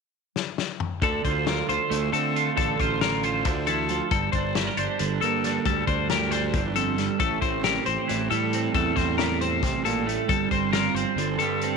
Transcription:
0.36 snare medium
0.58 snare medium
0.80 mid tom medium
1.02 1.20 D2 medium
1.02 2.55 D3 medium
1.02 1.24 A4 medium
1.02 kick medium
1.02 closed hi-hat medium
1.25 1.61 D2 medium
1.25 1.47 F4 medium
1.25 1.46 C5 medium
1.25 kick medium
1.25 closed hi-hat medium
1.46 1.68 F4 soft
1.46 1.68 A#4 medium
1.46 snare loud
1.46 closed hi-hat medium
1.69 1.78 D2 medium
1.69 2.36 F4 medium
1.69 2.13 C5 medium
1.69 closed hi-hat medium
1.90 2.09 D2 medium
1.90 4.15 A3 medium
1.90 closed hi-hat medium
2.13 2.49 D3 medium
2.13 2.55 C4 medium
2.13 2.56 A4 medium
2.13 closed hi-hat medium
2.36 2.80 F4 medium
2.36 closed hi-hat medium
2.56 2.75 A1 medium
2.56 3.44 D3 medium
2.56 2.80 A4 medium
2.56 kick medium
2.56 closed hi-hat medium
2.80 3.46 A1 medium
2.80 3.02 F4 medium
2.80 3.01 C5 medium
2.80 kick medium
2.80 closed hi-hat medium
3.01 3.24 F4 soft
3.01 3.24 A#4 medium
3.01 snare loud
3.01 closed hi-hat medium
3.23 4.15 F4 medium
3.23 3.67 C5 medium
3.23 closed hi-hat medium
3.45 3.99 D2 medium
3.45 3.67 D3 medium
3.45 kick medium
3.45 closed hi-hat medium
3.67 3.90 E3 medium
3.67 4.10 A4 medium
3.67 closed hi-hat medium
3.89 4.12 F3 medium
3.89 closed hi-hat soft
4.11 4.29 G1 medium
4.11 5.63 G2 medium
4.11 4.32 A4 medium
4.11 kick medium
4.11 closed hi-hat medium
4.32 4.69 G1 medium
4.32 4.77 D4 soft
4.32 4.55 C5 medium
4.32 kick medium
4.32 closed hi-hat soft
4.55 4.67 E4 soft
4.55 4.78 A#4 medium
4.55 snare loud
4.55 closed hi-hat medium
4.67 5.66 G4 soft
4.77 4.86 G1 medium
4.77 5.44 D4 medium
4.77 5.21 C5 medium
4.77 closed hi-hat medium
4.99 5.18 G1 medium
4.99 7.20 D3 medium
4.99 closed hi-hat medium
5.21 5.58 G2 medium
5.21 5.64 A#3 medium
5.21 5.65 A4 medium
5.21 closed hi-hat medium
5.44 5.64 D4 medium
5.44 snare soft
5.44 closed hi-hat medium
5.65 5.84 D2 medium
5.65 6.53 G2 medium
5.65 5.87 A4 medium
5.65 kick medium
5.65 closed hi-hat medium
5.87 6.55 D2 medium
5.87 6.31 D4 medium
5.87 6.10 C5 medium
5.87 kick medium
5.87 closed hi-hat soft
6.09 7.22 G4 medium
6.09 6.31 A#4 medium
6.09 snare loud
6.09 closed hi-hat medium
6.31 7.17 D4 medium
6.31 6.75 C5 medium
6.31 snare soft
6.31 closed hi-hat medium
6.53 7.08 G1 medium
6.53 6.75 E2 medium
6.53 kick medium
6.53 closed hi-hat medium
6.75 6.98 F2 medium
6.75 7.19 A4 medium
6.75 closed hi-hat medium
6.98 7.20 G2 medium
6.98 snare soft
6.98 closed hi-hat soft
7.19 7.38 A1 medium
7.19 8.74 A2 medium
7.19 7.41 A4 medium
7.19 kick medium
7.19 closed hi-hat medium
7.42 7.78 A1 medium
7.42 7.85 C4 soft
7.42 7.64 C5 medium
7.42 kick medium
7.42 closed hi-hat soft
7.64 8.78 G4 soft
7.64 7.86 A#4 medium
7.64 snare loud
7.64 closed hi-hat medium
7.85 7.96 A1 medium
7.85 8.54 C4 soft
7.85 8.30 C5 medium
7.85 closed hi-hat soft
8.08 8.28 A1 medium
8.08 8.71 E3 medium
8.08 snare soft
8.08 closed hi-hat medium
8.30 8.67 A2 medium
8.30 10.77 G3 medium
8.30 8.74 A4 medium
8.30 closed hi-hat medium
8.53 8.98 C4 medium
8.53 closed hi-hat soft
8.74 8.92 E2 medium
8.74 9.63 A2 medium
8.74 8.96 A4 medium
8.74 kick medium
8.74 closed hi-hat medium
8.96 9.62 E2 medium
8.96 9.41 C4 soft
8.96 9.18 C5 medium
8.96 kick medium
8.96 snare soft
8.96 closed hi-hat soft
9.18 10.73 G4 soft
9.18 9.40 A#4 medium
9.18 snare loud
9.18 closed hi-hat medium
9.41 10.52 C4 medium
9.41 9.85 C5 medium
9.41 closed hi-hat medium
9.62 10.17 A1 medium
9.62 9.85 C3 medium
9.62 kick loud
9.62 snare soft
9.62 closed hi-hat medium
9.85 10.06 A#2 medium
9.85 10.28 A4 medium
9.85 closed hi-hat medium
10.07 10.29 A2 medium
10.07 closed hi-hat medium
10.28 10.47 G1 medium
10.28 11.77 G2 medium
10.28 10.51 A4 medium
10.28 kick medium
10.28 closed hi-hat medium
10.51 10.87 G1 medium
10.51 10.97 C4 soft
10.51 10.72 C5 medium
10.51 kick medium
10.51 closed hi-hat medium
10.73 11.77 F4 medium
10.73 10.95 A#4 medium
10.73 snare loud
10.73 closed hi-hat medium
10.94 11.04 G1 medium
10.94 11.62 C4 medium
10.94 11.38 C5 medium
10.94 closed hi-hat medium
11.16 11.35 G1 medium
11.16 11.77 D3 medium
11.16 closed hi-hat medium
11.38 11.75 G2 medium
11.38 11.77 G3 medium
11.38 11.77 A4 medium
11.38 closed hi-hat medium
11.61 11.77 C4 medium
11.61 closed hi-hat soft

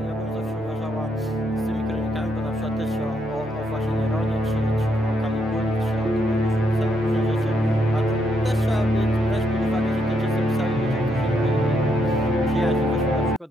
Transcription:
0.00 13.36 D2 medium
0.00 13.36 A2 medium
0.00 1.57 C3 soft
0.00 7.40 D4 medium
0.00 3.03 A4 medium
0.00 7.30 A4 medium
0.00 7.30 E5 medium
0.00 9.76 F5 medium
6.05 13.36 F4 medium
6.10 13.36 D3 medium
6.64 13.36 F4 medium
7.01 13.36 A5 medium
7.19 13.36 C5 medium
8.90 13.36 G5 medium
10.76 13.36 C3 medium

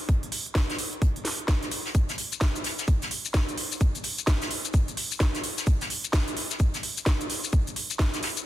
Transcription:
0.09 kick loud
0.09 closed hi-hat medium
0.23 closed hi-hat medium
0.32 closed hi-hat medium
0.32 open hi-hat loud
0.46 closed hi-hat soft
0.55 kick loud
0.55 snare loud
0.55 closed hi-hat medium
0.70 snare soft
0.70 closed hi-hat soft
0.78 closed hi-hat medium
0.78 open hi-hat loud
0.93 closed hi-hat soft
1.02 kick loud
1.02 closed hi-hat medium
1.16 closed hi-hat soft
1.25 snare soft
1.25 closed hi-hat medium
1.25 open hi-hat loud
1.39 closed hi-hat soft
1.48 kick loud
1.48 snare loud
1.48 closed hi-hat medium
1.63 snare soft
1.63 closed hi-hat soft
1.71 closed hi-hat medium
1.71 open hi-hat medium
1.85 snare soft
1.95 kick loud
1.95 closed hi-hat medium
1.95 shaker medium
2.09 snare medium
2.09 closed hi-hat soft
2.09 shaker soft
2.18 closed hi-hat medium
2.18 open hi-hat loud
2.32 closed hi-hat soft
2.32 shaker medium
2.41 kick loud
2.41 snare loud
2.41 closed hi-hat medium
2.41 shaker medium
2.56 closed hi-hat soft
2.56 shaker soft
2.64 snare soft
2.64 closed hi-hat medium
2.64 open hi-hat medium
2.79 snare soft
2.79 closed hi-hat soft
2.79 shaker medium
2.88 kick loud
2.88 closed hi-hat medium
2.88 shaker medium
3.02 snare soft
3.02 closed hi-hat soft
3.02 shaker soft
3.11 closed hi-hat medium
3.11 open hi-hat loud
3.25 shaker medium
3.34 kick loud
3.34 snare loud
3.34 closed hi-hat medium
3.34 shaker medium
3.49 closed hi-hat medium
3.49 shaker soft
3.58 closed hi-hat medium
3.58 open hi-hat medium
3.72 shaker medium
3.81 kick loud
3.81 closed hi-hat medium
3.81 shaker medium
3.95 closed hi-hat medium
3.95 shaker soft
4.03 closed hi-hat medium
4.03 open hi-hat loud
4.18 closed hi-hat soft
4.18 shaker medium
4.27 kick loud
4.27 snare loud
4.27 closed hi-hat medium
4.27 shaker medium
4.42 snare soft
4.42 closed hi-hat medium
4.42 shaker soft
4.50 closed hi-hat medium
4.50 open hi-hat medium
4.65 closed hi-hat soft
4.65 shaker medium
4.74 kick loud
4.74 closed hi-hat medium
4.74 shaker medium
4.88 closed hi-hat medium
4.88 shaker soft
4.97 closed hi-hat medium
4.97 open hi-hat loud
5.11 shaker medium
5.20 kick loud
5.20 snare loud
5.20 closed hi-hat medium
5.20 shaker medium
5.35 snare soft
5.35 closed hi-hat medium
5.35 shaker soft
5.43 closed hi-hat medium
5.43 open hi-hat medium
5.58 snare soft
5.58 shaker medium
5.67 kick loud
5.67 closed hi-hat medium
5.67 shaker medium
5.81 snare medium
5.81 closed hi-hat medium
5.81 shaker soft
5.90 closed hi-hat medium
5.90 open hi-hat medium
6.04 closed hi-hat soft
6.04 shaker medium
6.13 kick loud
6.13 snare loud
6.13 closed hi-hat medium
6.13 shaker medium
6.28 closed hi-hat medium
6.28 shaker soft
6.37 closed hi-hat medium
6.37 open hi-hat medium
6.51 snare soft
6.51 closed hi-hat soft
6.51 shaker medium
6.59 kick loud
6.59 closed hi-hat medium
6.59 shaker medium
6.74 snare soft
6.74 closed hi-hat medium
6.74 shaker soft
6.83 closed hi-hat medium
6.83 open hi-hat loud
6.98 shaker medium
7.06 kick loud
7.06 snare loud
7.06 closed hi-hat medium
7.06 shaker medium
7.21 closed hi-hat medium
7.21 shaker soft
7.30 closed hi-hat medium
7.30 open hi-hat medium
7.44 shaker medium
7.52 kick loud
7.52 closed hi-hat medium
7.52 shaker medium
7.67 closed hi-hat medium
7.67 shaker soft
7.76 closed hi-hat medium
7.76 open hi-hat loud
7.91 closed hi-hat soft
7.91 shaker medium
7.99 kick loud
7.99 snare loud
7.99 closed hi-hat medium
7.99 shaker medium
8.14 snare medium
8.14 closed hi-hat medium
8.14 shaker soft
8.23 snare loud
8.23 closed hi-hat medium
8.23 open hi-hat medium
8.37 closed hi-hat soft
8.37 shaker medium

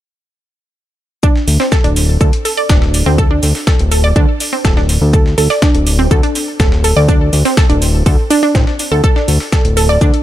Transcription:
1.23 1.27 D4 medium
1.23 kick loud
1.23 shaker medium
1.36 snare soft
1.48 1.58 D2 loud
1.48 open hi-hat medium
1.48 shaker medium
1.60 1.66 C4 medium
1.60 snare soft
1.72 1.82 A4 loud
1.72 kick loud
1.72 snare loud
1.72 shaker medium
1.84 2.18 D1 medium
1.84 1.94 D4 medium
1.84 closed hi-hat soft
1.96 open hi-hat loud
1.96 shaker medium
2.21 2.31 D2 loud
2.21 2.27 A4 medium
2.21 kick loud
2.21 shaker medium
2.33 closed hi-hat soft
2.45 2.52 A4 medium
2.45 open hi-hat medium
2.45 shaker medium
2.57 2.67 D5 medium
2.69 3.03 D1 medium
2.69 2.73 D4 loud
2.69 kick loud
2.69 snare loud
2.69 shaker medium
2.82 snare soft
2.94 open hi-hat medium
2.94 shaker medium
3.06 3.40 D2 medium
3.06 3.13 C4 medium
3.18 3.28 A4 medium
3.18 kick loud
3.18 shaker medium
3.31 3.40 D4 medium
3.43 3.53 D2 medium
3.43 open hi-hat loud
3.43 shaker medium
3.55 snare soft
3.55 open hi-hat medium
3.67 3.73 A4 medium
3.67 kick loud
3.67 snare loud
3.67 shaker medium
3.79 4.13 D1 medium
3.79 closed hi-hat soft
3.91 3.98 A4 medium
3.91 open hi-hat loud
3.91 shaker medium
4.04 4.13 D5 medium
4.16 4.26 D2 medium
4.16 4.20 D4 loud
4.16 kick loud
4.16 shaker medium
4.40 open hi-hat loud
4.40 shaker medium
4.53 4.59 C4 medium
4.65 4.98 D1 medium
4.65 4.74 A4 loud
4.65 kick loud
4.65 snare loud
4.65 shaker medium
4.77 4.86 D4 medium
4.77 snare soft
4.89 open hi-hat loud
4.89 shaker medium
5.01 5.35 D2 loud
5.13 5.20 A4 medium
5.13 kick loud
5.13 shaker medium
5.26 snare soft
5.38 5.48 D2 loud
5.38 5.44 A4 medium
5.38 open hi-hat loud
5.38 shaker medium
5.50 5.60 D5 medium
5.50 snare soft
5.62 5.66 D4 loud
5.62 kick loud
5.62 snare loud
5.62 shaker medium
5.75 6.08 D1 medium
5.75 closed hi-hat soft
5.87 open hi-hat loud
5.87 shaker medium
5.99 6.05 C4 medium
6.11 6.21 D2 loud
6.11 6.21 A4 medium
6.11 kick loud
6.11 shaker medium
6.23 6.33 D4 medium
6.23 closed hi-hat soft
6.35 open hi-hat loud
6.35 shaker medium
6.60 6.93 D1 loud
6.60 6.66 A4 medium
6.60 kick loud
6.60 snare loud
6.60 shaker medium
6.72 snare soft
6.84 6.91 A4 medium
6.84 open hi-hat loud
6.84 shaker medium
6.96 7.30 D2 loud
6.96 7.06 D5 medium
7.09 7.12 D4 loud
7.09 kick loud
7.09 shaker medium
7.33 7.43 D2 loud
7.33 open hi-hat loud
7.33 shaker medium
7.45 7.52 C4 medium
7.45 snare soft
7.45 open hi-hat medium
7.57 7.67 A4 loud
7.57 kick loud
7.57 snare loud
7.57 shaker medium
7.70 8.03 D1 medium
7.70 7.79 D4 medium
7.70 closed hi-hat soft
7.82 open hi-hat loud
7.82 shaker medium
8.06 8.17 D2 loud
8.06 8.12 A4 medium
8.06 kick loud
8.06 open hi-hat medium
8.06 shaker medium
8.30 8.37 D4 loud
8.30 open hi-hat loud
8.30 shaker medium
8.43 8.47 D4 medium
8.55 8.65 A1 medium
8.55 8.64 C4 medium
8.55 kick loud
8.55 snare loud
8.55 shaker medium
8.67 snare soft
8.79 open hi-hat loud
8.79 shaker medium
8.92 9.02 D2 medium
8.92 8.98 A4 medium
9.04 9.13 A4 loud
9.04 kick loud
9.04 shaker medium
9.16 9.25 D4 medium
9.16 snare soft
9.28 9.39 D2 medium
9.28 open hi-hat loud
9.28 shaker medium
9.40 snare soft
9.52 9.59 A4 medium
9.52 kick loud
9.52 snare loud
9.52 shaker medium
9.65 9.98 D1 medium
9.65 closed hi-hat soft
9.77 9.83 A4 medium
9.77 open hi-hat loud
9.77 shaker medium
9.89 9.99 D5 medium
10.01 10.12 D2 loud
10.01 10.05 D4 medium
10.01 kick loud
10.01 shaker medium
10.14 closed hi-hat soft

